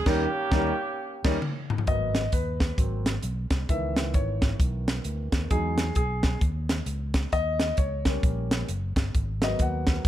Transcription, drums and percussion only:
0.06 kick loud
0.06 snare loud
0.06 crash medium
0.52 kick loud
0.52 snare loud
1.25 kick loud
1.25 snare loud
1.25 crash medium
1.42 mid tom medium
1.70 floor tom loud
1.78 floor tom loud
1.87 kick medium
1.87 closed hi-hat medium
2.15 snare loud
2.15 closed hi-hat medium
2.32 kick medium
2.32 closed hi-hat medium
2.60 kick medium
2.60 snare medium
2.60 closed hi-hat soft
2.78 kick medium
2.78 closed hi-hat medium
3.06 snare loud
3.06 closed hi-hat medium
3.23 closed hi-hat medium
3.50 kick medium
3.50 snare loud
3.50 closed hi-hat medium
3.69 kick medium
3.69 closed hi-hat medium
3.96 snare loud
3.96 closed hi-hat medium
4.14 kick medium
4.14 closed hi-hat medium
4.42 kick medium
4.42 snare medium
4.42 closed hi-hat soft
4.60 kick loud
4.60 closed hi-hat medium
4.88 snare loud
4.88 closed hi-hat medium
5.04 closed hi-hat medium
5.32 kick medium
5.32 snare loud
5.32 closed hi-hat medium
5.51 kick medium
5.51 closed hi-hat medium
5.78 snare loud
5.78 closed hi-hat medium
5.95 kick medium
5.95 closed hi-hat medium
6.23 kick medium
6.23 snare loud
6.23 closed hi-hat soft
6.41 kick loud
6.41 closed hi-hat medium
6.69 snare loud
6.69 closed hi-hat medium
6.86 closed hi-hat medium
7.14 kick medium
7.14 snare loud
7.14 closed hi-hat medium
7.32 kick medium
7.32 closed hi-hat medium
7.60 snare loud
7.60 closed hi-hat medium
7.77 kick medium
7.77 closed hi-hat medium
8.05 kick medium
8.05 snare loud
8.05 closed hi-hat soft
8.23 kick loud
8.23 closed hi-hat medium
8.51 snare loud
8.51 closed hi-hat medium
8.68 closed hi-hat medium
8.96 kick loud
8.96 snare loud
8.96 closed hi-hat medium
9.15 kick medium
9.15 closed hi-hat medium
9.42 snare loud
9.42 closed hi-hat medium
9.59 kick medium
9.59 closed hi-hat medium
9.87 kick medium
9.87 snare loud
9.87 closed hi-hat soft
10.05 kick loud

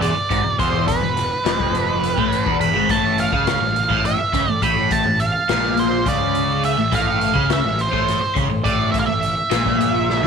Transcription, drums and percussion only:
0.02 closed hi-hat loud
0.30 kick medium
0.30 closed hi-hat medium
0.59 kick loud
0.59 closed hi-hat medium
0.88 kick loud
0.88 closed hi-hat medium
1.17 snare soft
1.17 closed hi-hat medium
1.46 snare loud
1.46 closed hi-hat medium
1.60 kick loud
1.75 closed hi-hat medium
2.04 closed hi-hat medium
2.18 kick loud
2.32 closed hi-hat medium
2.46 kick loud
2.61 closed hi-hat medium
2.89 kick loud
2.89 closed hi-hat medium
3.18 closed hi-hat medium
3.32 kick loud
3.47 snare loud
3.47 closed hi-hat medium
3.76 closed hi-hat medium
3.90 kick loud
4.05 closed hi-hat medium
4.33 kick medium
4.33 closed hi-hat medium
4.62 kick loud
4.62 closed hi-hat medium
4.91 kick loud
4.91 closed hi-hat loud
5.20 closed hi-hat medium
5.49 snare loud
5.49 closed hi-hat medium
5.77 closed hi-hat medium
6.06 kick medium
6.06 closed hi-hat medium
6.35 closed hi-hat medium
6.64 closed hi-hat medium
6.92 kick loud
6.92 closed hi-hat medium
7.21 closed hi-hat medium
7.36 kick loud
7.50 snare loud
7.50 closed hi-hat medium
7.79 closed hi-hat medium
7.93 kick medium
8.08 snare soft
8.08 closed hi-hat medium
8.36 kick loud
8.36 closed hi-hat medium
8.65 kick loud
8.65 closed hi-hat medium
8.94 kick loud
8.94 closed hi-hat medium
9.23 closed hi-hat medium
9.51 snare loud
9.51 closed hi-hat loud
9.66 kick medium
9.81 closed hi-hat medium
10.10 snare medium

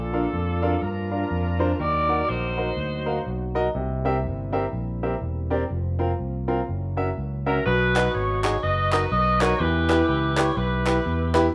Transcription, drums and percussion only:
7.96 clap loud
8.44 clap loud
8.93 clap loud
9.41 clap medium
9.90 clap medium
10.37 clap loud
10.87 clap loud
11.35 clap medium

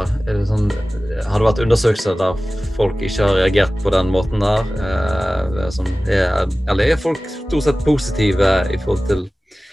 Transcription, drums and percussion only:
0.05 kick loud
0.05 shaker soft
0.57 shaker soft
0.70 cross-stick medium
0.70 shaker soft
0.89 shaker soft
1.21 shaker soft
1.34 shaker soft
1.67 kick loud
1.86 shaker soft
1.99 cross-stick medium
1.99 shaker medium
2.18 shaker soft
2.50 shaker soft
2.63 kick loud
2.63 shaker soft
3.15 shaker soft
3.28 cross-stick medium
3.28 shaker soft
3.47 shaker soft
3.60 kick medium
3.79 shaker soft
3.92 shaker soft
4.25 kick loud
4.44 shaker soft
4.57 cross-stick medium
4.57 shaker soft
4.76 kick loud
4.76 shaker soft
5.08 shaker soft
5.21 kick loud
5.21 shaker soft
5.73 shaker soft
5.86 cross-stick medium
5.86 shaker soft
6.05 shaker soft
6.37 shaker soft
6.50 shaker soft
6.83 kick medium
7.02 shaker soft
7.15 cross-stick medium
7.15 shaker soft
7.34 shaker soft
7.67 shaker soft
7.80 kick loud
7.80 shaker soft
8.31 shaker soft
8.44 cross-stick medium
8.44 shaker soft
8.63 shaker soft
8.76 kick medium
8.96 shaker soft
9.09 shaker soft

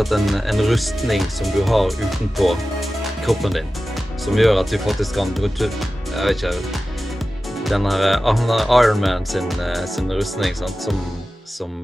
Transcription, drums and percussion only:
0.06 open hi-hat loud
0.06 ride medium
0.06 shaker medium
0.17 shaker soft
0.29 kick loud
0.29 clap loud
0.29 ride medium
0.29 shaker soft
0.52 open hi-hat loud
0.52 ride medium
0.52 shaker medium
0.63 shaker soft
0.75 kick loud
0.75 ride medium
0.75 shaker soft
0.98 open hi-hat loud
0.98 ride medium
0.98 shaker medium
1.09 shaker soft
1.21 kick loud
1.21 clap loud
1.21 ride medium
1.21 shaker soft
1.44 open hi-hat loud
1.44 ride medium
1.44 shaker medium
1.56 shaker soft
1.67 kick loud
1.67 ride medium
1.67 shaker soft
1.90 open hi-hat loud
1.90 ride medium
1.90 shaker medium
2.02 shaker soft
2.13 kick loud
2.13 clap loud
2.13 ride medium
2.13 shaker soft
2.36 clap medium
2.36 open hi-hat loud
2.36 ride medium
2.36 shaker medium
2.48 shaker soft
2.60 ride medium
2.60 shaker soft
2.83 open hi-hat loud
2.83 ride medium
2.83 shaker medium
2.94 shaker soft
3.05 clap loud
3.05 ride medium
3.05 shaker soft
3.17 snare medium
3.29 snare medium
3.29 open hi-hat loud
3.29 ride medium
3.29 shaker medium
3.40 snare medium
3.40 shaker soft
3.52 kick loud
3.52 shaker soft
3.75 open hi-hat loud
3.75 shaker medium
3.86 shaker soft
3.98 kick loud
3.98 clap loud
3.98 shaker soft
4.21 open hi-hat loud
4.21 shaker medium
4.33 shaker soft
4.44 kick loud
4.44 shaker soft
4.67 open hi-hat loud
4.67 shaker medium
4.79 shaker soft
4.90 kick loud
4.90 clap loud
4.90 shaker soft
5.13 open hi-hat loud
5.13 shaker medium
5.25 shaker soft
5.36 kick loud
5.36 shaker soft
5.59 open hi-hat loud
5.59 shaker medium
5.71 shaker soft
5.82 kick loud
5.82 clap loud
5.82 shaker soft
6.06 open hi-hat loud
6.06 shaker medium
6.17 shaker soft
6.29 kick loud
6.29 shaker soft
6.52 open hi-hat loud
6.52 shaker medium
6.63 shaker soft
6.75 kick loud
6.75 clap loud
6.75 shaker soft
6.98 open hi-hat loud
6.98 shaker medium
7.10 shaker soft
7.21 kick loud
7.21 shaker soft
7.44 open hi-hat loud
7.44 shaker medium
7.56 shaker soft
7.67 kick loud
7.67 clap loud
7.67 shaker soft
7.90 open hi-hat loud
7.90 shaker medium
8.02 shaker soft
8.13 kick loud
8.13 shaker soft
8.37 open hi-hat loud
8.37 shaker medium
8.48 shaker soft
8.59 kick loud
8.59 clap loud
8.59 shaker soft
8.83 open hi-hat loud
8.83 shaker medium
8.94 shaker soft
9.06 kick loud
9.06 shaker soft
9.29 open hi-hat loud
9.29 shaker medium
9.40 shaker soft
9.52 kick loud
9.52 clap loud
9.52 shaker soft
9.75 open hi-hat loud
9.75 shaker medium
9.86 shaker soft
9.98 kick loud
9.98 shaker soft
10.21 open hi-hat loud
10.21 shaker medium
10.33 shaker soft
10.44 kick loud
10.44 clap loud
10.44 shaker soft
10.67 open hi-hat loud
10.67 shaker medium
10.79 shaker soft
10.90 kick loud
10.90 crash medium

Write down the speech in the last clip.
slett en, en rustning som du har utenpå kroppen din, som gjør at du faktisk kan du, Jeg vet ikke den her uh, Ironman sin, uh, sin rustning sant? Som, som,